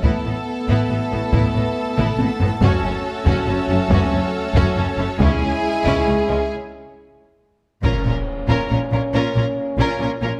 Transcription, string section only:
0.00 2.62 B3 soft
0.00 2.62 E4 soft
0.00 2.59 A4 soft
0.00 5.20 A5 medium
2.63 6.52 C#4 medium
2.63 5.21 F#4 medium
2.63 6.52 C#5 medium
5.20 6.52 E4 medium
5.20 6.52 G#5 medium

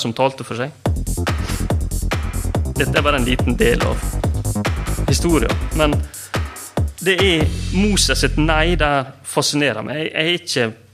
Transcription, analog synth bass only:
0.96 1.02 F1 medium
1.07 1.13 F1 loud
1.17 1.23 F2 medium
1.38 1.44 F1 medium
1.49 1.55 F1 loud
1.59 1.66 F1 medium
1.81 1.87 F1 medium
1.91 1.97 F1 loud
2.02 2.08 F1 medium
2.23 2.29 F1 medium
2.33 2.40 F1 loud
2.44 2.50 F1 medium
2.65 2.71 C2 medium
2.76 2.82 C2 loud
2.86 2.92 C2 medium
3.07 3.13 F1 medium
3.18 3.24 F1 loud
3.29 3.35 F1 medium
3.50 3.56 F1 medium
3.60 3.66 F1 loud
3.71 3.77 F1 medium
3.92 3.98 G1 medium
4.02 4.09 G1 loud
4.13 4.19 G1 loud
4.34 4.40 G#1 medium
4.45 4.51 G#1 loud
4.55 4.61 G#2 medium
4.76 4.82 G#1 medium
4.87 4.93 G#1 loud
4.98 5.04 G#1 medium
5.19 5.25 G#1 medium
5.29 5.35 G#1 loud
5.40 5.46 G#1 medium
5.61 5.67 G#1 medium
5.71 5.78 G#1 medium
5.82 5.88 G#1 medium
7.41 8.84 F1 medium

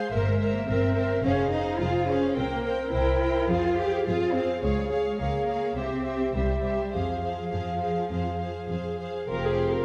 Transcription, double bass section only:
0.12 0.59 G1 medium
0.68 1.15 G1 medium
1.23 1.71 F1 medium
1.80 2.27 F1 medium
2.36 2.84 C2 medium
2.92 3.40 C2 medium
3.49 3.97 F2 medium
4.06 4.53 F2 medium
4.62 5.10 C#2 medium
5.20 5.68 C#2 medium
5.76 6.25 C2 medium
6.34 6.84 C2 medium
6.93 7.43 F2 soft
7.52 8.02 F2 medium
8.11 8.60 F2 medium
8.70 9.19 F2 medium
9.28 9.82 F1 soft

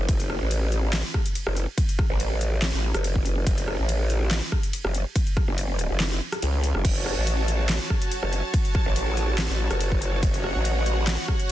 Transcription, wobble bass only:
0.09 0.39 F#1 loud
0.41 1.03 A1 loud
1.47 1.66 F#1 medium
2.10 2.72 A1 loud
2.73 2.93 A1 loud
2.94 3.45 F#1 loud
3.79 4.41 A1 loud
4.85 5.04 F#1 loud
5.48 5.88 F#1 loud
5.90 6.20 F#1 medium
6.42 6.73 C#2 loud
6.75 6.83 F#1 loud
6.85 7.15 F#1 loud
7.17 7.79 A1 loud
8.23 8.42 F#1 loud
8.86 9.48 A1 loud
9.49 9.69 A1 loud
9.71 10.21 F#1 loud
10.55 11.17 A1 loud

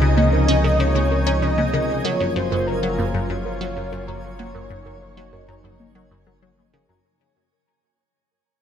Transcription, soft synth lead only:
0.00 0.17 D#5 loud
0.17 0.81 D#5 loud
0.80 1.44 C#5 loud
1.42 2.06 D#5 loud
2.05 2.38 C#5 loud
2.36 2.69 C5 loud
2.68 3.30 A#4 loud
3.30 4.20 C#5 loud
4.24 6.38 C#5 loud

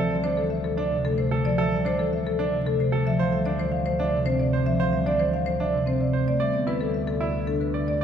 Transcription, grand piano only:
0.00 0.15 A4 medium
0.24 0.41 D4 medium
0.77 0.95 D4 medium
1.31 1.49 A4 medium
1.58 1.75 A4 medium
1.85 2.02 D4 medium
2.39 2.56 D4 medium
2.92 3.09 A4 medium
3.19 3.36 C5 medium
3.46 3.63 D4 medium
4.00 4.17 D4 medium
4.53 4.70 C5 medium
4.80 4.97 C5 medium
5.06 5.23 D4 medium
5.60 5.77 D4 medium
6.13 6.31 C5 medium
6.40 6.57 D5 medium
6.67 6.84 E4 medium
7.21 7.38 E4 medium
7.74 7.91 D5 medium

